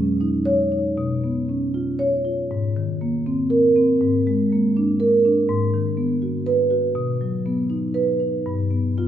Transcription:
0, 0, Header, 1, 2, 480
1, 0, Start_track
1, 0, Tempo, 509338
1, 926, Time_signature, 6, 3, 24, 8
1, 2838, Tempo, 493421
1, 7158, Tempo, 512821
1, 8681, End_track
2, 0, Start_track
2, 0, Title_t, "Marimba"
2, 0, Program_c, 0, 12
2, 0, Note_on_c, 0, 47, 70
2, 0, Note_on_c, 0, 54, 55
2, 0, Note_on_c, 0, 61, 60
2, 101, Note_off_c, 0, 54, 0
2, 195, Note_on_c, 0, 63, 64
2, 345, Note_off_c, 0, 61, 0
2, 429, Note_on_c, 0, 73, 86
2, 586, Note_off_c, 0, 63, 0
2, 678, Note_on_c, 0, 63, 64
2, 823, Note_off_c, 0, 73, 0
2, 895, Note_off_c, 0, 47, 0
2, 919, Note_on_c, 0, 47, 74
2, 922, Note_off_c, 0, 63, 0
2, 1166, Note_on_c, 0, 59, 53
2, 1405, Note_on_c, 0, 61, 58
2, 1546, Note_off_c, 0, 59, 0
2, 1641, Note_on_c, 0, 65, 59
2, 1786, Note_off_c, 0, 61, 0
2, 1875, Note_on_c, 0, 73, 85
2, 2024, Note_off_c, 0, 65, 0
2, 2119, Note_on_c, 0, 65, 58
2, 2262, Note_off_c, 0, 73, 0
2, 2318, Note_off_c, 0, 47, 0
2, 2359, Note_off_c, 0, 65, 0
2, 2365, Note_on_c, 0, 44, 79
2, 2606, Note_on_c, 0, 51, 62
2, 2839, Note_on_c, 0, 58, 64
2, 2989, Note_off_c, 0, 51, 0
2, 3083, Note_on_c, 0, 60, 67
2, 3226, Note_off_c, 0, 58, 0
2, 3315, Note_on_c, 0, 70, 83
2, 3465, Note_off_c, 0, 60, 0
2, 3565, Note_on_c, 0, 60, 68
2, 3701, Note_off_c, 0, 70, 0
2, 3765, Note_off_c, 0, 44, 0
2, 3803, Note_off_c, 0, 60, 0
2, 3807, Note_on_c, 0, 44, 77
2, 4063, Note_on_c, 0, 56, 57
2, 4311, Note_on_c, 0, 58, 61
2, 4440, Note_off_c, 0, 56, 0
2, 4545, Note_on_c, 0, 62, 63
2, 4681, Note_off_c, 0, 58, 0
2, 4770, Note_on_c, 0, 70, 84
2, 4919, Note_off_c, 0, 62, 0
2, 5019, Note_on_c, 0, 62, 60
2, 5153, Note_off_c, 0, 70, 0
2, 5211, Note_off_c, 0, 44, 0
2, 5248, Note_on_c, 0, 44, 83
2, 5254, Note_off_c, 0, 62, 0
2, 5490, Note_on_c, 0, 51, 59
2, 5718, Note_on_c, 0, 59, 61
2, 5862, Note_off_c, 0, 51, 0
2, 5960, Note_on_c, 0, 66, 58
2, 6094, Note_off_c, 0, 59, 0
2, 6197, Note_on_c, 0, 71, 88
2, 6339, Note_off_c, 0, 66, 0
2, 6433, Note_on_c, 0, 66, 58
2, 6582, Note_off_c, 0, 71, 0
2, 6638, Note_off_c, 0, 44, 0
2, 6671, Note_on_c, 0, 47, 73
2, 6676, Note_off_c, 0, 66, 0
2, 6923, Note_on_c, 0, 54, 54
2, 7163, Note_on_c, 0, 59, 61
2, 7302, Note_off_c, 0, 54, 0
2, 7388, Note_on_c, 0, 63, 59
2, 7538, Note_off_c, 0, 59, 0
2, 7617, Note_on_c, 0, 71, 79
2, 7771, Note_off_c, 0, 63, 0
2, 7856, Note_on_c, 0, 63, 54
2, 8008, Note_off_c, 0, 71, 0
2, 8071, Note_off_c, 0, 47, 0
2, 8101, Note_on_c, 0, 43, 70
2, 8104, Note_off_c, 0, 63, 0
2, 8332, Note_on_c, 0, 59, 47
2, 8570, Note_off_c, 0, 59, 0
2, 8581, Note_on_c, 0, 59, 50
2, 8586, Note_on_c, 0, 65, 74
2, 8681, Note_off_c, 0, 43, 0
2, 8681, Note_off_c, 0, 59, 0
2, 8681, Note_off_c, 0, 65, 0
2, 8681, End_track
0, 0, End_of_file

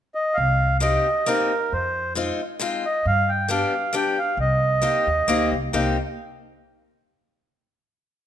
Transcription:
0, 0, Header, 1, 4, 480
1, 0, Start_track
1, 0, Key_signature, -3, "minor"
1, 0, Tempo, 445434
1, 394, Time_signature, 3, 2, 24, 8
1, 4709, Tempo, 452148
1, 8840, End_track
2, 0, Start_track
2, 0, Title_t, "Accordion"
2, 0, Program_c, 0, 21
2, 159, Note_on_c, 0, 75, 75
2, 367, Note_on_c, 0, 77, 92
2, 397, Note_off_c, 0, 75, 0
2, 833, Note_off_c, 0, 77, 0
2, 885, Note_on_c, 0, 75, 77
2, 1369, Note_on_c, 0, 70, 77
2, 1382, Note_off_c, 0, 75, 0
2, 1862, Note_off_c, 0, 70, 0
2, 1863, Note_on_c, 0, 72, 76
2, 2301, Note_off_c, 0, 72, 0
2, 3075, Note_on_c, 0, 75, 74
2, 3294, Note_off_c, 0, 75, 0
2, 3312, Note_on_c, 0, 77, 92
2, 3544, Note_on_c, 0, 79, 75
2, 3560, Note_off_c, 0, 77, 0
2, 3765, Note_off_c, 0, 79, 0
2, 3777, Note_on_c, 0, 77, 71
2, 4255, Note_off_c, 0, 77, 0
2, 4271, Note_on_c, 0, 79, 71
2, 4507, Note_on_c, 0, 77, 79
2, 4515, Note_off_c, 0, 79, 0
2, 4724, Note_off_c, 0, 77, 0
2, 4748, Note_on_c, 0, 75, 83
2, 5909, Note_off_c, 0, 75, 0
2, 6161, Note_on_c, 0, 79, 62
2, 6400, Note_off_c, 0, 79, 0
2, 8840, End_track
3, 0, Start_track
3, 0, Title_t, "Steel-string acoustic guitar"
3, 0, Program_c, 1, 25
3, 866, Note_on_c, 1, 58, 47
3, 872, Note_on_c, 1, 60, 54
3, 884, Note_on_c, 1, 63, 45
3, 891, Note_on_c, 1, 67, 62
3, 1135, Note_off_c, 1, 58, 0
3, 1138, Note_off_c, 1, 60, 0
3, 1144, Note_off_c, 1, 63, 0
3, 1148, Note_off_c, 1, 67, 0
3, 1361, Note_on_c, 1, 58, 60
3, 1368, Note_on_c, 1, 60, 42
3, 1378, Note_on_c, 1, 63, 48
3, 1387, Note_on_c, 1, 67, 51
3, 1624, Note_off_c, 1, 58, 0
3, 1625, Note_off_c, 1, 60, 0
3, 1633, Note_off_c, 1, 63, 0
3, 1634, Note_off_c, 1, 67, 0
3, 2321, Note_on_c, 1, 56, 50
3, 2326, Note_on_c, 1, 60, 42
3, 2338, Note_on_c, 1, 65, 57
3, 2339, Note_on_c, 1, 63, 45
3, 2582, Note_off_c, 1, 56, 0
3, 2586, Note_off_c, 1, 60, 0
3, 2587, Note_off_c, 1, 63, 0
3, 2590, Note_off_c, 1, 65, 0
3, 2796, Note_on_c, 1, 56, 60
3, 2806, Note_on_c, 1, 63, 61
3, 2807, Note_on_c, 1, 60, 44
3, 2817, Note_on_c, 1, 65, 68
3, 3058, Note_off_c, 1, 56, 0
3, 3060, Note_off_c, 1, 60, 0
3, 3062, Note_off_c, 1, 63, 0
3, 3067, Note_off_c, 1, 65, 0
3, 3755, Note_on_c, 1, 55, 52
3, 3762, Note_on_c, 1, 59, 55
3, 3769, Note_on_c, 1, 62, 49
3, 3778, Note_on_c, 1, 67, 54
3, 4011, Note_off_c, 1, 55, 0
3, 4015, Note_off_c, 1, 59, 0
3, 4019, Note_off_c, 1, 62, 0
3, 4021, Note_off_c, 1, 67, 0
3, 4231, Note_on_c, 1, 55, 50
3, 4242, Note_on_c, 1, 62, 48
3, 4243, Note_on_c, 1, 59, 43
3, 4250, Note_on_c, 1, 67, 55
3, 4488, Note_off_c, 1, 55, 0
3, 4491, Note_off_c, 1, 59, 0
3, 4493, Note_off_c, 1, 62, 0
3, 4497, Note_off_c, 1, 67, 0
3, 5183, Note_on_c, 1, 58, 51
3, 5189, Note_on_c, 1, 60, 40
3, 5194, Note_on_c, 1, 63, 51
3, 5200, Note_on_c, 1, 67, 55
3, 5446, Note_off_c, 1, 58, 0
3, 5446, Note_off_c, 1, 60, 0
3, 5450, Note_off_c, 1, 63, 0
3, 5453, Note_off_c, 1, 67, 0
3, 5673, Note_on_c, 1, 58, 66
3, 5684, Note_on_c, 1, 60, 53
3, 5687, Note_on_c, 1, 63, 45
3, 5692, Note_on_c, 1, 67, 62
3, 5934, Note_off_c, 1, 58, 0
3, 5939, Note_off_c, 1, 60, 0
3, 5939, Note_off_c, 1, 63, 0
3, 5943, Note_off_c, 1, 67, 0
3, 6155, Note_on_c, 1, 58, 52
3, 6164, Note_on_c, 1, 60, 42
3, 6164, Note_on_c, 1, 67, 64
3, 6167, Note_on_c, 1, 63, 47
3, 6399, Note_off_c, 1, 58, 0
3, 6399, Note_off_c, 1, 63, 0
3, 6400, Note_off_c, 1, 60, 0
3, 6402, Note_off_c, 1, 67, 0
3, 8840, End_track
4, 0, Start_track
4, 0, Title_t, "Upright bass"
4, 0, Program_c, 2, 32
4, 406, Note_on_c, 2, 36, 83
4, 1033, Note_off_c, 2, 36, 0
4, 1857, Note_on_c, 2, 41, 75
4, 2476, Note_off_c, 2, 41, 0
4, 3293, Note_on_c, 2, 43, 82
4, 3906, Note_off_c, 2, 43, 0
4, 4712, Note_on_c, 2, 36, 81
4, 5190, Note_off_c, 2, 36, 0
4, 5450, Note_on_c, 2, 39, 61
4, 5649, Note_off_c, 2, 39, 0
4, 5672, Note_on_c, 2, 38, 57
4, 5907, Note_off_c, 2, 38, 0
4, 5934, Note_on_c, 2, 36, 64
4, 6134, Note_off_c, 2, 36, 0
4, 6158, Note_on_c, 2, 36, 63
4, 6399, Note_off_c, 2, 36, 0
4, 8840, End_track
0, 0, End_of_file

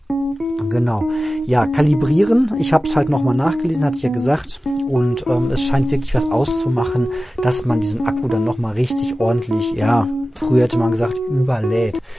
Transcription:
0, 0, Header, 1, 2, 480
1, 0, Start_track
1, 0, Tempo, 606673
1, 81, Time_signature, 7, 3, 24, 8
1, 9485, End_track
2, 0, Start_track
2, 0, Title_t, "Tine electric piano"
2, 0, Program_c, 0, 4
2, 79, Note_on_c, 0, 61, 67
2, 242, Note_off_c, 0, 61, 0
2, 318, Note_on_c, 0, 64, 58
2, 645, Note_off_c, 0, 64, 0
2, 800, Note_on_c, 0, 63, 64
2, 1126, Note_off_c, 0, 63, 0
2, 1283, Note_on_c, 0, 61, 55
2, 1446, Note_off_c, 0, 61, 0
2, 1524, Note_on_c, 0, 63, 57
2, 1849, Note_off_c, 0, 63, 0
2, 2006, Note_on_c, 0, 61, 57
2, 2168, Note_off_c, 0, 61, 0
2, 2247, Note_on_c, 0, 63, 55
2, 2409, Note_off_c, 0, 63, 0
2, 2486, Note_on_c, 0, 61, 64
2, 2648, Note_off_c, 0, 61, 0
2, 2725, Note_on_c, 0, 63, 61
2, 2888, Note_off_c, 0, 63, 0
2, 2964, Note_on_c, 0, 61, 53
2, 3127, Note_off_c, 0, 61, 0
2, 3206, Note_on_c, 0, 59, 64
2, 3368, Note_off_c, 0, 59, 0
2, 3686, Note_on_c, 0, 61, 63
2, 3849, Note_off_c, 0, 61, 0
2, 3924, Note_on_c, 0, 66, 65
2, 4088, Note_off_c, 0, 66, 0
2, 4165, Note_on_c, 0, 64, 69
2, 4328, Note_off_c, 0, 64, 0
2, 4407, Note_on_c, 0, 61, 57
2, 4732, Note_off_c, 0, 61, 0
2, 4884, Note_on_c, 0, 63, 66
2, 5047, Note_off_c, 0, 63, 0
2, 5125, Note_on_c, 0, 64, 75
2, 5288, Note_off_c, 0, 64, 0
2, 5363, Note_on_c, 0, 66, 66
2, 5689, Note_off_c, 0, 66, 0
2, 5843, Note_on_c, 0, 66, 71
2, 6007, Note_off_c, 0, 66, 0
2, 6085, Note_on_c, 0, 63, 61
2, 6248, Note_off_c, 0, 63, 0
2, 6326, Note_on_c, 0, 61, 61
2, 6489, Note_off_c, 0, 61, 0
2, 6564, Note_on_c, 0, 64, 68
2, 6727, Note_off_c, 0, 64, 0
2, 7044, Note_on_c, 0, 61, 64
2, 7207, Note_off_c, 0, 61, 0
2, 7283, Note_on_c, 0, 66, 60
2, 7446, Note_off_c, 0, 66, 0
2, 7525, Note_on_c, 0, 64, 71
2, 7687, Note_off_c, 0, 64, 0
2, 7766, Note_on_c, 0, 61, 62
2, 8090, Note_off_c, 0, 61, 0
2, 8243, Note_on_c, 0, 63, 65
2, 8405, Note_off_c, 0, 63, 0
2, 8485, Note_on_c, 0, 64, 76
2, 8647, Note_off_c, 0, 64, 0
2, 8723, Note_on_c, 0, 66, 62
2, 9048, Note_off_c, 0, 66, 0
2, 9208, Note_on_c, 0, 66, 67
2, 9368, Note_off_c, 0, 66, 0
2, 9444, Note_on_c, 0, 64, 60
2, 9485, Note_off_c, 0, 64, 0
2, 9485, End_track
0, 0, End_of_file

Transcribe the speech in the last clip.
Genau. Ja, kalibrieren. Ich habe es halt nochmal nachgelesen, hatte ich ja gesagt. Und ähm, es scheint wirklich was auszumachen, dass man diesen Akku dann nochmal richtig ordentlich, ja, früher hätte man gesagt, überlädt.